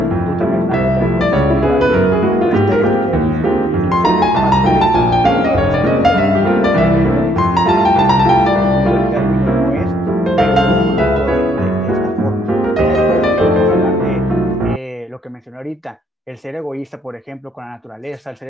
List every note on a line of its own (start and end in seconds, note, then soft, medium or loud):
0.10 0.36 F2 medium
0.40 0.60 F3 medium
0.40 0.60 G3 medium
0.40 0.60 A3 soft
0.40 0.60 E4 medium
0.71 0.97 C2 medium
0.71 1.17 E5 medium
1.01 1.20 F3 medium
1.01 1.20 G3 soft
1.01 1.21 A3 soft
1.01 1.21 E4 medium
1.21 1.31 D5 loud
1.32 1.57 C#2 medium
1.32 1.57 C#3 medium
1.32 1.50 C#5 medium
1.50 1.61 E4 medium
1.63 1.81 B3 medium
1.63 1.82 C#4 medium
1.63 1.82 E4 medium
1.63 1.80 G#4 medium
1.81 1.92 B4 loud
1.89 2.18 F#2 medium
1.89 1.91 A4 medium
1.94 2.10 A#4 medium
2.12 2.22 G#4 medium
2.22 2.41 G#3 medium
2.22 2.42 A#3 medium
2.22 2.42 E4 medium
2.22 2.42 F#4 medium
2.41 2.52 F4 medium
2.53 2.78 G#2 medium
2.53 2.71 G4 medium
2.72 2.78 A#4 loud
2.82 3.02 G#3 medium
2.82 3.02 A#3 medium
2.82 3.02 C4 medium
2.82 3.02 F4 medium
2.82 3.02 G4 medium
3.13 3.38 D#2 medium
3.43 3.62 G#3 medium
3.43 3.63 A#3 medium
3.43 3.63 C4 medium
3.43 3.63 F4 medium
3.43 3.63 G4 medium
3.74 3.99 F2 medium
3.92 4.03 C6 loud
4.03 4.23 F#3 medium
4.03 4.23 A3 medium
4.03 4.23 D#4 medium
4.03 4.23 F4 medium
4.03 4.22 A#5 loud
4.22 4.33 G#5 loud
4.34 4.59 C2 medium
4.34 4.53 A5 medium
4.52 4.63 A#5 loud
4.63 4.83 F#3 medium
4.63 4.83 A3 medium
4.63 4.83 D#4 medium
4.63 4.83 F4 medium
4.63 4.83 G5 medium
4.81 4.93 A5 loud
4.94 5.19 A#1 medium
4.94 5.19 A#2 medium
4.94 5.12 G#5 medium
5.12 5.23 G5 loud
5.24 5.43 G#3 medium
5.24 5.43 A#3 medium
5.24 5.43 C4 soft
5.24 5.44 C#4 medium
5.24 5.42 F5 medium
5.44 5.54 D#5 medium
5.54 5.80 F1 medium
5.54 5.74 C#5 medium
5.74 5.84 D5 medium
5.83 6.03 G#3 medium
5.83 6.04 A#3 medium
5.83 6.04 C4 medium
5.83 6.04 C#4 medium
5.83 6.03 D#5 medium
6.05 6.15 F5 loud
6.14 6.40 G2 medium
6.14 6.34 E5 medium
6.35 6.45 G4 medium
6.45 6.64 G3 medium
6.45 6.64 A3 medium
6.45 6.64 A#3 medium
6.45 6.65 C4 medium
6.45 6.65 F4 medium
6.45 6.64 A#4 medium
6.64 6.75 D5 loud
6.74 7.00 C2 medium
6.74 7.00 E3 medium
6.74 6.88 E5 loud
7.05 7.24 A3 medium
7.05 7.24 A#3 medium
7.05 7.24 C4 medium
7.05 7.24 D4 medium
7.05 7.24 E4 medium
7.36 7.61 F2 medium
7.36 7.54 C6 medium
7.57 7.66 A#5 loud
7.65 7.85 G3 medium
7.65 7.85 A3 medium
7.65 7.85 E4 medium
7.65 7.85 F4 medium
7.65 7.85 A5 loud
7.85 7.96 G5 medium
7.95 8.21 C2 medium
7.95 8.07 A5 loud
8.09 8.17 A#5 loud
8.19 8.27 A5 medium
8.25 8.45 G3 medium
8.25 8.45 A3 medium
8.25 8.45 E4 medium
8.25 8.45 F4 medium
8.25 8.45 G5 loud
8.46 8.84 D5 medium
8.55 8.81 C2 medium
8.85 9.05 G3 medium
8.85 9.05 A3 medium
8.85 9.05 E4 medium
8.85 9.05 F4 medium
9.16 9.42 C2 medium
9.46 9.66 A#3 medium
9.46 9.66 C4 medium
9.46 9.66 C#4 medium
9.46 9.66 E4 medium
9.76 10.02 F2 medium
10.07 10.26 F3 soft
10.07 10.26 G3 soft
10.07 10.26 A3 soft
10.07 10.27 E4 medium
10.26 10.36 C5 medium
10.37 10.63 C2 medium
10.37 10.55 A4 medium
10.37 10.55 C5 medium
10.37 10.54 F5 medium
10.56 10.95 A4 medium
10.56 10.95 C5 medium
10.56 10.99 F5 loud
10.67 10.86 F3 medium
10.67 10.86 G3 soft
10.67 10.87 A3 soft
10.67 10.87 E4 medium
10.97 11.23 C#2 medium
10.97 11.28 G#4 medium
10.97 11.54 B4 medium
10.97 11.15 E5 medium
11.16 11.27 E5 medium
11.27 11.47 B3 medium
11.27 11.47 C#4 soft
11.27 11.47 E4 medium
11.27 12.03 G#4 medium
11.27 12.02 C#5 medium
11.58 11.83 F#2 medium
11.88 12.07 G#3 medium
11.88 12.07 A#3 soft
11.88 12.08 E4 soft
11.88 12.08 F#4 medium
12.18 12.44 G#2 medium
12.48 12.68 G#3 medium
12.48 12.68 A#3 soft
12.48 12.68 C4 soft
12.48 12.68 F4 soft
12.48 12.68 G4 medium
12.64 12.69 A#4 medium
12.76 13.04 D#2 medium
12.76 12.96 G4 medium
12.76 12.96 C5 medium
12.76 12.93 D#5 medium
12.95 13.08 G4 medium
12.95 13.36 C5 medium
12.95 13.27 D#5 loud
13.09 13.28 G#3 soft
13.09 13.28 A#3 soft
13.09 13.28 C4 soft
13.09 13.29 F4 soft
13.09 13.29 G4 medium
13.23 13.37 D5 medium
13.38 13.65 F2 medium
13.38 13.65 A3 medium
13.38 13.69 D#4 medium
13.38 13.67 A4 medium
13.38 13.43 C5 medium
13.56 13.69 C5 medium
13.68 13.89 F#3 medium
13.68 13.89 A3 soft
13.68 13.89 D#4 soft
13.68 13.90 F4 medium
13.68 14.44 A4 medium
13.72 14.46 C4 soft
14.00 14.26 C2 medium
14.30 14.49 F#3 soft
14.30 14.49 A3 soft
14.30 14.49 D#4 soft
14.30 14.50 F4 medium
14.60 14.76 A#1 medium
14.60 14.76 A#2 medium